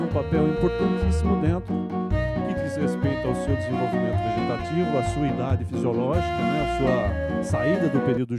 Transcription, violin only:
0.00 0.10 B3 medium
0.11 1.87 A#3 medium
2.12 2.26 D#4 medium
2.26 2.41 D#4 medium
2.39 2.84 C#4 medium
2.82 3.04 B3 medium
3.02 3.27 D#4 medium
3.26 3.48 C#4 medium
3.47 3.70 D#4 medium
3.71 3.94 F4 medium
3.93 4.17 D#4 medium
4.15 4.39 F4 medium
4.37 4.61 F#4 medium
4.59 5.50 F4 medium
6.15 6.89 F4 loud
6.87 7.10 D#4 medium
7.08 7.51 C#4 medium
7.54 7.80 D#4 medium
7.79 8.01 C#4 medium
7.99 8.17 B3 medium

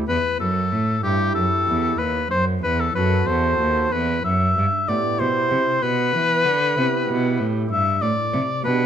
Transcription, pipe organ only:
0.09 0.37 E2 medium
0.41 0.70 F#2 medium
0.73 1.01 A2 medium
1.04 1.33 G2 medium
1.04 1.97 E4 soft
1.04 1.96 G4 medium
1.37 1.65 F#2 medium
1.69 1.97 E2 medium
2.01 2.29 D#2 medium
2.33 2.61 F#2 medium
2.64 2.92 E2 medium
2.96 3.24 F#2 medium
2.96 3.89 F#4 soft
2.96 3.89 A4 medium
3.27 3.56 E2 medium
3.60 3.90 D#2 medium
3.93 4.22 E2 medium
4.26 4.54 F#2 medium
4.58 4.86 G2 medium
4.89 5.17 A2 medium
4.89 5.47 B3 medium
4.89 5.79 E4 soft
4.89 5.79 G4 medium
5.20 5.48 B2 medium
5.51 5.79 C3 medium
5.83 6.11 B2 medium
5.83 6.45 B3 medium
6.15 6.43 E3 medium
6.45 6.74 D3 medium
6.76 7.05 C3 medium
6.76 7.36 B3 medium
6.76 7.67 E4 medium
6.76 7.67 G4 medium
7.08 7.37 B2 medium
7.39 7.68 A2 medium
7.71 7.99 G2 medium
8.03 8.31 A2 medium
8.34 8.62 C3 medium
8.65 8.86 B2 medium
8.65 8.86 D4 medium
8.65 8.86 G4 medium

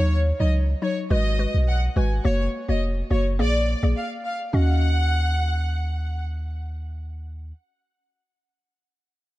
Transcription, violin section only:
0.00 0.14 C#5 loud
0.40 0.49 D#5 medium
0.82 0.92 C#5 medium
1.11 1.52 D#5 loud
1.68 1.77 F#5 medium
1.96 2.06 G#5 medium
2.25 2.43 C#5 loud
2.69 2.77 D#5 medium
3.11 3.20 C#5 medium
3.39 3.80 D5 loud
3.97 4.06 F5 medium
4.25 4.35 F5 medium
4.54 6.21 F#5 loud

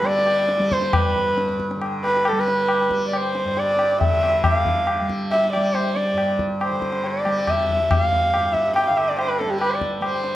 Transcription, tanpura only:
0.00 1.17 G2 medium
0.00 1.75 D3 medium
0.00 0.02 G3 medium
0.00 0.59 G3 medium
0.59 2.32 G3 medium
1.17 3.44 G2 medium
1.76 4.00 D3 medium
2.32 2.89 G3 medium
2.89 5.01 G3 medium
3.45 6.12 G2 medium
4.01 4.45 D3 medium
4.45 6.70 D3 medium
5.01 5.56 G3 medium
5.56 7.26 G3 medium
6.13 8.34 G2 medium
6.70 8.89 D3 medium
7.26 7.80 G3 medium
7.80 9.45 G3 medium
8.35 10.35 G2 medium
8.90 10.35 D3 medium
9.45 10.00 G3 medium
10.00 10.35 G3 medium

